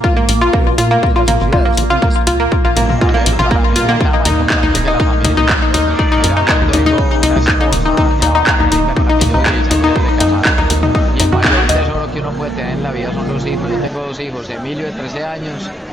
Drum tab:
HH |--o---o---o---o-|--o---o---o---o-|--o---o---o---o-|--o---o---o---o-|
CP |----------------|----------------|----x-------x---|----x-------x---|
T2 |----------o-----|-------o---o----|----------o-----|-------o---o----|
BD |o---o---o---o---|o---o---o---o---|o---o---o---o---|o---o---o---o---|

HH |--o---o---o---o-|--o---o---o---o-|----------------|
CP |----x-------x---|----x-------x---|----------------|
T2 |----------o-----|-------o---o----|----------------|
BD |o---o---o---o---|o---o---o---o---|----------------|